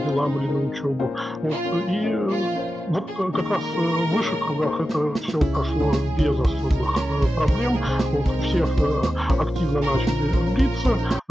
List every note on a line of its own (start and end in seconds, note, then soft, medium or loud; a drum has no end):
0.00 1.02 C3 medium
0.00 0.99 D#3 medium
0.00 0.97 G#3 medium
0.00 0.09 C4 medium
0.00 0.09 D#4 medium
0.00 0.99 D#4 medium
0.00 0.19 F4 medium
0.00 0.09 G#4 medium
0.00 0.48 A#4 medium
0.00 0.09 C5 medium
0.09 0.43 C4 medium
0.09 0.43 D#4 medium
0.09 0.43 G#4 medium
0.09 0.43 C5 medium
0.23 0.75 D#4 medium
0.48 1.00 C4 medium
0.48 1.00 D#4 medium
0.48 1.00 G#4 medium
0.48 0.98 A#4 medium
0.99 1.74 A#2 medium
0.99 3.32 F3 medium
0.99 3.32 A#3 medium
0.99 1.56 C#4 medium
0.99 3.32 C#4 medium
0.99 1.56 F4 medium
0.99 1.57 A#4 medium
0.99 1.57 C5 loud
1.52 2.00 F4 loud
1.64 1.99 C#4 medium
1.64 1.99 F4 medium
1.64 1.99 A#4 medium
1.64 1.99 C#5 medium
2.03 2.15 C#4 medium
2.03 2.15 F4 medium
2.03 2.15 A#4 medium
2.03 2.15 D#5 medium
2.16 2.51 C#4 medium
2.16 2.51 F4 medium
2.16 2.51 A#4 medium
2.16 2.51 C5 medium
2.30 2.78 F4 loud
2.55 3.24 C#4 medium
2.55 3.24 F4 medium
2.55 3.24 A#4 medium
2.55 3.24 C5 medium
3.08 3.20 G#4 medium
3.34 5.39 A#2 medium
3.34 5.39 D#3 medium
3.34 4.08 D#3 medium
3.34 7.44 G#3 medium
3.34 3.68 A#3 medium
3.34 5.39 D#4 medium
3.34 3.68 D#4 medium
3.34 3.68 G#4 medium
3.34 3.68 A#4 medium
3.34 5.11 A#4 loud
3.72 4.07 A#3 medium
3.72 4.07 D#4 medium
3.72 4.07 G#4 medium
3.72 4.07 A#4 medium
4.11 4.23 A#3 medium
4.11 4.23 D#4 medium
4.11 4.23 G#4 medium
4.11 4.23 A#4 loud
4.24 4.58 A#3 medium
4.24 4.58 D#4 medium
4.24 4.58 G#4 medium
4.24 4.59 C#5 medium
4.63 5.31 A#3 medium
4.63 5.31 D#4 medium
4.63 5.31 G#4 medium
4.63 5.31 C5 medium
4.89 snare medium
5.15 snare medium
5.28 snare medium
5.41 5.77 C#2 loud
5.41 6.15 C#3 medium
5.41 7.47 C#3 medium
5.41 7.47 E3 medium
5.41 5.75 C#4 medium
5.41 5.75 E4 medium
5.41 5.66 E4 loud
5.41 7.47 E4 medium
5.41 5.75 G#4 medium
5.41 5.75 C#5 loud
5.41 kick loud
5.41 open hi-hat medium
5.41 tambourine soft
5.54 tambourine medium
5.67 6.42 G#4 medium
5.67 hi-hat pedal medium
5.67 open hi-hat medium
5.79 6.16 C#2 loud
5.79 6.14 C#4 medium
5.79 6.05 D#4 medium
5.79 6.14 E4 medium
5.79 6.14 G#4 medium
5.79 6.14 C#5 medium
5.79 open hi-hat soft
5.79 tambourine soft
5.93 snare loud
5.93 hi-hat pedal medium
5.93 open hi-hat loud
5.93 tambourine medium
6.06 hi-hat pedal medium
6.18 6.67 C#2 medium
6.18 6.30 C#4 medium
6.18 6.29 E4 medium
6.18 6.31 E4 medium
6.18 6.30 G#4 medium
6.18 6.30 C#5 medium
6.18 kick medium
6.18 hi-hat pedal medium
6.18 open hi-hat medium
6.18 tambourine medium
6.31 6.65 C#4 medium
6.31 6.65 E4 medium
6.31 6.66 G#4 medium
6.31 6.66 C#5 medium
6.31 open hi-hat soft
6.44 6.57 E4 medium
6.44 6.70 G#4 medium
6.44 kick medium
6.44 hi-hat pedal medium
6.44 open hi-hat medium
6.44 tambourine soft
6.58 snare soft
6.58 hi-hat pedal medium
6.58 open hi-hat soft
6.58 tambourine soft
6.70 7.19 C#2 loud
6.70 7.38 C#4 medium
6.70 7.38 E4 medium
6.70 7.39 G#4 medium
6.70 7.23 A#4 loud
6.70 7.39 D#5 medium
6.70 kick medium
6.70 hi-hat pedal medium
6.70 open hi-hat medium
6.70 tambourine medium
6.83 6.96 D#4 medium
6.83 hi-hat pedal medium
6.83 open hi-hat medium
6.83 tambourine soft
6.96 7.33 C#4 medium
6.96 snare loud
6.96 hi-hat pedal medium
6.96 open hi-hat loud
6.96 tambourine medium
7.09 hi-hat pedal medium
7.22 7.47 A#1 loud
7.22 7.49 C5 loud
7.22 kick medium
7.22 hi-hat pedal medium
7.22 open hi-hat medium
7.22 tambourine medium
7.35 open hi-hat medium
7.48 7.85 C2 loud
7.48 8.22 C3 medium
7.48 9.28 C3 medium
7.48 9.28 D#3 medium
7.48 9.28 G#3 medium
7.48 7.82 C4 medium
7.48 7.82 D#4 medium
7.48 9.28 D#4 medium
7.48 7.82 G#4 medium
7.48 7.73 A#4 loud
7.48 7.82 C5 medium
7.48 kick loud
7.48 hi-hat pedal medium
7.48 open hi-hat medium
7.48 tambourine medium
7.61 hi-hat pedal medium
7.61 tambourine soft
7.74 7.87 A#3 medium
7.74 8.27 G#4 loud
7.74 hi-hat pedal medium
7.74 open hi-hat medium
7.87 8.23 C2 medium
7.87 8.21 C4 medium
7.87 8.21 D#4 medium
7.87 8.21 G#4 medium
7.87 8.21 C5 medium
7.87 open hi-hat soft
7.87 tambourine soft
7.99 8.13 C4 medium
7.99 snare loud
7.99 hi-hat pedal medium
7.99 open hi-hat medium
7.99 tambourine medium
8.13 hi-hat pedal medium
8.26 8.50 C2 medium
8.26 8.37 C4 medium
8.26 8.37 D#4 medium
8.26 8.37 G#4 medium
8.26 8.52 A#4 medium
8.26 8.38 C5 medium
8.26 kick medium
8.26 hi-hat pedal medium
8.26 open hi-hat medium
8.26 tambourine medium
8.39 8.73 C4 medium
8.39 8.73 D#4 medium
8.39 8.76 D#4 medium
8.39 8.73 G#4 medium
8.39 8.73 D#5 medium
8.39 open hi-hat soft
8.39 tambourine soft
8.52 9.00 C2 loud
8.52 9.30 C5 medium
8.52 hi-hat pedal medium
8.52 open hi-hat medium
8.52 tambourine medium
8.64 snare soft
8.64 hi-hat pedal medium
8.64 open hi-hat soft
8.64 tambourine soft
8.77 9.30 C4 medium
8.77 9.30 D#4 medium
8.77 9.30 G#4 medium
8.77 9.28 C5 medium
8.77 kick medium
8.77 hi-hat pedal medium
8.77 open hi-hat medium
8.77 tambourine medium
8.90 hi-hat pedal medium
8.90 open hi-hat medium
8.90 tambourine soft
9.03 9.28 D#2 medium
9.03 snare loud
9.03 hi-hat pedal medium
9.03 open hi-hat loud
9.03 tambourine medium
9.17 hi-hat pedal medium
9.29 9.90 A#1 loud
9.29 10.03 A#2 medium
9.29 11.20 C#3 medium
9.29 11.20 F3 medium
9.29 11.20 A#3 medium
9.29 9.86 C#4 loud
9.29 11.20 C#4 medium
9.29 9.42 C#4 medium
9.29 9.86 F4 medium
9.29 9.86 A#4 medium
9.29 9.86 C5 loud
9.29 kick loud
9.29 hi-hat pedal medium
9.29 open hi-hat medium
9.29 tambourine medium
9.42 open hi-hat medium
9.56 9.80 F4 loud
9.56 hi-hat pedal medium
9.56 open hi-hat medium
9.56 tambourine medium
9.68 hi-hat pedal medium
9.68 tambourine medium
9.81 10.56 A#4 loud
9.81 hi-hat pedal medium
9.81 open hi-hat medium
9.94 10.31 A#1 loud
9.94 10.28 C#4 medium
9.94 10.19 D#4 medium
9.94 10.28 F4 medium
9.94 10.28 A#4 medium
9.94 10.29 C5 medium
9.94 open hi-hat soft
9.94 tambourine soft
10.07 snare loud
10.07 hi-hat pedal medium
10.07 open hi-hat loud
10.07 tambourine medium
10.20 hi-hat pedal medium
10.20 open hi-hat soft
10.33 10.82 A#1 loud
10.33 10.45 C#4 medium
10.33 10.46 F4 medium
10.33 10.45 F4 medium
10.33 10.45 A#4 medium
10.33 10.45 C5 medium
10.33 kick medium
10.33 hi-hat pedal medium
10.33 open hi-hat medium
10.33 tambourine medium
10.46 10.80 C#4 medium
10.46 10.81 F4 medium
10.46 10.81 A#4 medium
10.46 10.81 C5 medium
10.46 hi-hat pedal medium
10.46 open hi-hat soft
10.59 10.72 F4 medium
10.59 11.08 A#4 loud
10.59 kick loud
10.59 hi-hat pedal medium
10.59 open hi-hat medium
10.59 tambourine soft
10.72 snare soft
10.72 hi-hat pedal medium
10.72 open hi-hat soft
10.72 tambourine soft
10.85 11.20 A#1 loud
10.85 11.20 C#4 medium
10.85 11.20 F4 medium
10.85 11.20 A#4 medium
10.85 11.20 C5 medium
10.85 kick medium
10.85 hi-hat pedal medium
10.85 open hi-hat medium
10.85 tambourine soft
10.98 11.11 D#4 medium
10.98 hi-hat pedal medium
10.98 open hi-hat medium
10.98 tambourine soft
11.11 11.20 C#4 medium
11.11 11.20 G4 loud
11.11 snare loud
11.11 hi-hat pedal medium
11.11 open hi-hat loud
11.11 tambourine medium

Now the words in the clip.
делам или на учебу. Вот. И вот как раз в высших кругах это все прошло без особых проблем. Вот. Все активно начали бриться,